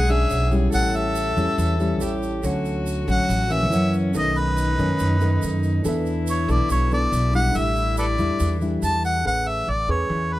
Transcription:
Already playing: upright bass B1, nylon-string guitar G#3, tine electric piano G#4 C#5 F#5, cello G#4, harmonica F#5
0.09 nylon-string guitar C#4 D4 G#4, harmonica E5, shaker
0.30 upright bass B1, tine electric piano G#4 C#5 F#5, shaker
0.51 nylon-string guitar G3 C#4 E4, shaker
0.70 upright bass A1, nylon-string guitar A2, tine electric piano E4 A4, cello A4, shaker
0.74 tine electric piano C#5 G5, harmonica F#5
0.94 harmonica E5, shaker
1.15 shaker
1.37 upright bass E2, nylon-string guitar G3 C#4 E4, shaker
1.58 upright bass E2, nylon-string guitar E3, shaker
1.80 nylon-string guitar G3 C#4 E4, shaker
1.99 upright bass A1, tine electric piano E4 A4 C#5 G5, cello G4, shaker
2.23 shaker
2.43 upright bass D2, nylon-string guitar D3 F#3 A3 C#4, cello F#4, tine electric piano A4 C#5, shaker
2.47 tine electric piano F#5
2.65 shaker
2.87 shaker
3.07 upright bass A1, nylon-string guitar F#3 A3 C#4, harmonica F#5, shaker
3.29 upright bass A1, nylon-string guitar A2, shaker
3.50 nylon-string guitar E3 A#3 C#4, harmonica E5, shaker
3.71 upright bass F#2, cello C#4, tine electric piano E4 A#4 C#5 F#5, shaker
3.93 shaker
4.12 upright bass B1, nylon-string guitar B2 D#3 A3 C#4, tine electric piano C#4 A4, cello D#4, shaker
4.16 tine electric piano B4 D#5, harmonica D#5
4.36 harmonica B4, shaker
4.57 shaker
4.78 upright bass F#2, nylon-string guitar D#3 A3 C#4, shaker
4.99 nylon-string guitar F#2, upright bass F#2, shaker
5.21 nylon-string guitar D#3 A3 C#4, tine electric piano C#4 A4 B4 D#5, shaker
5.42 upright bass F#2, shaker
5.63 shaker
5.82 upright bass E2, nylon-string guitar E3 B3 D4 A4, tine electric piano D4 A4, cello E4, shaker
5.86 tine electric piano B4 E5
6.06 shaker
6.27 harmonica C#5, shaker
6.48 upright bass B1, nylon-string guitar B3 D4 A4, harmonica D5, shaker
6.69 upright bass B1, nylon-string guitar B2, harmonica C#5, shaker
6.91 nylon-string guitar B3 D4 A4, harmonica D5, shaker
7.12 upright bass B1, shaker
7.33 nylon-string guitar G3 D4 E4, harmonica F#5, shaker
7.51 upright bass A1, tine electric piano D4 G4 A4, cello E4, shaker
7.56 nylon-string guitar A2, harmonica E5, tine electric piano E5
7.76 shaker
7.97 harmonica A4 B4 D5, shaker
8.18 upright bass E2, nylon-string guitar G3 D4 E4, shaker
8.40 upright bass E2, nylon-string guitar E3, shaker
8.61 nylon-string guitar G3 D4 E4, shaker
8.82 upright bass E2, harmonica A5, shaker
9.04 harmonica F#5, shaker
9.25 upright bass A1, nylon-string guitar A3 C#4 G#4 B4, harmonica F#5
9.48 harmonica E5
9.67 upright bass A1, harmonica D5
9.88 upright bass E2, nylon-string guitar C#4 G#4 B4, harmonica C#5
10.10 upright bass E2, nylon-string guitar E3
10.33 harmonica B4

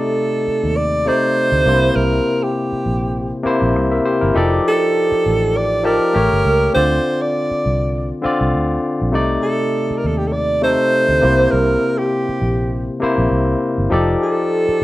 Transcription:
Already playing: tine electric piano C3 A3 D#4 D5, alto saxophone A4
0.48 muted fingered electric bass stroke
0.64 fingered electric bass D#2
0.77 alto saxophone D5
1.05 tine electric piano C3 A3 D#4 D5, alto saxophone C5
1.52 fingered electric bass D2
1.66 fingered electric bass C2, tine electric piano C3 A#3 D4 C5
1.74 tine electric piano E4
1.96 fingered electric bass C2, alto saxophone A#4
2.43 alto saxophone G4
2.72 muted fingered electric bass stroke
2.86 fingered electric bass A#1
3.43 tine electric piano C3 A#3 E4 C5, muted fingered electric bass stroke
3.62 fingered electric bass A#1
3.76 fingered electric bass C2
3.92 tine electric piano A#4 E5
4.05 tine electric piano G4 C5
4.21 fingered electric bass G1, tine electric piano E4 A#4
4.34 fingered electric bass F1, tine electric piano F3 D#4 G4 A4 D5
4.68 alto saxophone A4
5.12 muted fingered electric bass stroke
5.26 fingered electric bass A1
5.57 alto saxophone D5
5.83 tine electric piano F3 D#4 G4 D5 A5, alto saxophone A#4
6.13 fingered electric bass A1, tine electric piano A3 G4 A#4 C#5
6.32 fingered electric bass G1
6.45 fingered electric bass C#2
6.73 fingered electric bass D2, tine electric piano D3 C4 F4 D5, alto saxophone C5
7.22 alto saxophone D5
7.51 muted fingered electric bass stroke
7.66 fingered electric bass C2
8.22 tine electric piano D3 C4 F4 D5, muted fingered electric bass stroke
8.41 fingered electric bass C2
8.54 fingered electric bass D2
9.02 fingered electric bass A#1
9.12 fingered electric bass C2, tine electric piano C3 A3 D#4 D5
9.43 alto saxophone A4
9.91 muted fingered electric bass stroke
9.98 alto saxophone A#4
10.04 fingered electric bass D#2, alto saxophone A4
10.18 alto saxophone G4
10.27 alto saxophone A4
10.33 alto saxophone D5
10.62 tine electric piano C3 A3 D#4 A4, alto saxophone C5
11.09 fingered electric bass D2
11.21 fingered electric bass C2, tine electric piano C3 A#3 E4 C5
11.51 fingered electric bass C2, alto saxophone A#4
11.98 alto saxophone G4
12.29 muted fingered electric bass stroke
12.42 fingered electric bass A#1
13.00 tine electric piano C3 A#3 E4 C5, muted fingered electric bass stroke
13.18 fingered electric bass A#1
13.31 fingered electric bass C2
13.78 fingered electric bass G1
13.90 fingered electric bass F1, tine electric piano F3 D#4 G4 A4 D5
14.22 alto saxophone A4
14.69 muted fingered electric bass stroke

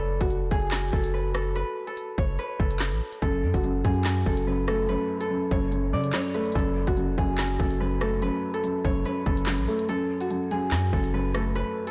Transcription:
Already playing: 808-style bass F#1, harp A4 B4 C#5
0.21 808-style bass F#1, harp F#4, kick, closed hi-hat
0.30 closed hi-hat
0.41 808-style bass F1
0.51 808-style bass F#1, harp G#4, kick, closed hi-hat
0.71 snare, clap, closed hi-hat
0.93 808-style bass F#1, harp A4, kick
1.04 closed hi-hat
1.14 harp B4
1.34 harp A4, cross-stick, closed hi-hat
1.56 harp B4, closed hi-hat
1.87 harp A4, closed hi-hat
1.97 closed hi-hat
2.18 808-style bass F#1, harp C#5, kick, closed hi-hat
2.39 harp B4, closed hi-hat
2.60 808-style bass F#1, harp A4, kick
2.71 closed hi-hat
2.80 snare, clap
2.91 808-style bass A1, closed hi-hat
3.01 open hi-hat
3.13 closed hi-hat
3.22 808-style bass F#1, grand piano F#2, harp A4, kick, closed hi-hat
3.43 808-style bass F#2
3.54 808-style bass F#1, harp F#4, kick, closed hi-hat
3.64 grand piano F#2, closed hi-hat
3.85 grand piano F#2, 808-style bass F#2, harp G#4, kick, closed hi-hat
4.05 grand piano F#2, snare, clap, closed hi-hat
4.26 808-style bass F#1, grand piano F#2, harp A4, kick
4.37 closed hi-hat
4.47 grand piano F#2, harp B4
4.68 grand piano A3, harp A4, cross-stick, closed hi-hat
4.89 grand piano F#2, harp B4, closed hi-hat
5.20 harp A4, closed hi-hat
5.30 grand piano F#2
5.51 808-style bass F#1, grand piano F#2, harp C#5, kick, closed hi-hat
5.72 grand piano F#2, closed hi-hat
5.93 grand piano F#2, 808-style bass C#3, harp D5
6.04 closed hi-hat
6.13 grand piano F#2, harp C#5, snare, clap
6.25 closed hi-hat
6.34 grand piano A3, harp B4, closed hi-hat
6.46 closed hi-hat
6.52 808-style bass F#1, grand piano F#2, harp A4, kick, closed hi-hat
6.59 closed hi-hat
6.87 808-style bass F#1, harp F#4, kick, closed hi-hat
6.97 grand piano F#2, closed hi-hat
7.08 808-style bass F1
7.18 808-style bass F#1, grand piano F#2, harp G#4, kick, closed hi-hat
7.38 grand piano F#2, snare, clap, closed hi-hat
7.60 808-style bass F#1, grand piano F#2, harp A4, kick
7.71 closed hi-hat
7.80 grand piano F#2, harp B4
8.01 grand piano A3, harp A4, cross-stick, closed hi-hat
8.22 grand piano F#2, harp B4, closed hi-hat
8.54 harp A4, closed hi-hat
8.64 grand piano F#2, closed hi-hat
8.85 808-style bass F#1, grand piano F#2, harp C#5, kick, closed hi-hat
9.05 grand piano F#2, harp B4, closed hi-hat
9.26 808-style bass F#1, grand piano F#2, harp A4, kick
9.37 closed hi-hat
9.46 grand piano F#2, snare, clap
9.58 808-style bass A1, closed hi-hat
9.68 grand piano A3, open hi-hat
9.79 closed hi-hat
9.89 grand piano F#2, harp A4, closed hi-hat
10.21 harp F#4, closed hi-hat
10.30 grand piano F#2, closed hi-hat
10.51 grand piano F#2, harp G#4, closed hi-hat
10.71 808-style bass F#2, grand piano F#2, snare, clap, closed hi-hat
10.93 808-style bass F#1, grand piano F#2, harp A4, kick
11.04 closed hi-hat
11.14 grand piano F#2, harp B4
11.34 grand piano A3, harp A4, cross-stick, closed hi-hat
11.55 harp B4, closed hi-hat
11.87 harp A4, closed hi-hat

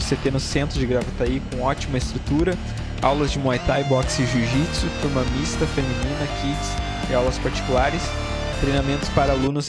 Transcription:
0.00 fingered electric bass D1, overdriven electric guitar D2 A2 D3, kick, ride
0.14 snare
0.25 fingered electric bass D1, overdriven electric guitar D2 A2, ride
0.50 fingered electric bass D1, overdriven electric guitar D2 A2, ride
0.75 fingered electric bass D1, overdriven electric guitar D2 A2, kick, ride
1.00 fingered electric bass D1, overdriven electric guitar D2 A2, snare, ride
1.26 fingered electric bass D1, overdriven electric guitar D2 A2, kick, ride
1.52 fingered electric bass D1, overdriven electric guitar D2 A2, ride
1.77 fingered electric bass D1, overdriven electric guitar D2 A2, ride
2.01 fingered electric bass D1, overdriven electric guitar D2 A2, kick, ride
2.26 fingered electric bass D1, overdriven electric guitar D2 A2, ride
2.39 kick
2.52 fingered electric bass D1, overdriven electric guitar D2 A2, ride
2.77 fingered electric bass D1, overdriven electric guitar D2 A2, ride
3.02 fingered electric bass G1, overdriven electric guitar G2 D3 G3, snare, ride
3.27 overdriven electric guitar G2 D3, fingered electric bass G2, kick, ride
3.52 overdriven electric guitar F2 C3 F3, lead electric guitar F5
3.78 overdriven electric guitar F2 C3
4.02 fingered electric bass D#1, overdriven electric guitar D#2 A#2 D#3, distorted electric guitar D#2 A#2 D#3 G3, tonewheel organ D#4 A#4 F5, lead electric guitar D#5, kick, crash
4.06 distorted electric guitar G4
4.27 fingered electric bass D#1
4.42 lead electric guitar D5
4.53 fingered electric bass D#1, lead electric guitar C5, open hi-hat
4.77 fingered electric bass D#1, overdriven electric guitar D#2 A#2 D#3, kick
5.02 fingered electric bass D#1, distorted electric guitar D#2 A#2 D#3 G3 G4, lead electric guitar A#4, snare, open hi-hat
5.28 kick
5.52 fingered electric bass D#1, overdriven electric guitar D#2 A#2 D#3, open hi-hat
5.77 fingered electric bass F1, lead electric guitar C5
6.01 fingered electric bass G1, overdriven electric guitar G2 D3 G3, distorted electric guitar G2 D3 G3 A#3 D4 G4, tonewheel organ G3 D4 A4, lead electric guitar D5, kick, open hi-hat
6.29 fingered electric bass G1, lead electric guitar F5
6.53 fingered electric bass G1, open hi-hat
6.77 fingered electric bass G1, overdriven electric guitar G2 D3 G3, kick
7.02 fingered electric bass G1, distorted electric guitar G2 D3 G3 A#3 D4 G4, snare, open hi-hat
7.27 fingered electric bass G1, kick
7.41 snare
7.52 fingered electric bass G1, overdriven electric guitar G2 D3 G3, lead electric guitar F5, open hi-hat
7.76 fingered electric bass D1, overdriven electric guitar D2 A2 D3, distorted electric guitar D2 A2 D3 A3 F4, tonewheel organ D4 F5, kick
8.03 fingered electric bass D1, lead electric guitar D5, open hi-hat
8.28 fingered electric bass D1
8.52 fingered electric bass D1, overdriven electric guitar D2 A2 D3, lead electric guitar C5, open hi-hat
8.77 fingered electric bass D1, distorted electric guitar D2 A2 D3 A3 F4, kick
9.02 fingered electric bass D1, lead electric guitar A4, snare, open hi-hat
9.27 overdriven electric guitar D2 A2 D3, kick
9.41 snare

